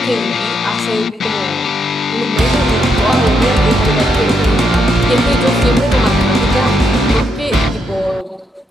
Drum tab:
CC |----------------|----------------|x---------------|----------------|
RD |----------------|----------------|----x---x---x---|x---x---x---x---|
SD |----------------|----------------|--o---o---o---o-|--o---o---o---o-|
BD |----------------|----------------|o--oo--oo---o---|o--oo--oo---o---|

CC |----------------|----------------|------x---------|
RD |x---x---x---x---|x---x-----------|----------------|
SD |--o---o---o---o-|--o---o-o-o-o-o-|o---------------|
BD |o--oo--oo---o---|o--oo--oo---o---|o-----o---------|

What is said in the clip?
que viví hace como unos meses y toda mi vida, que es al igual que, que Montserrat, que es que yo siempre con matemática, no es que tipo,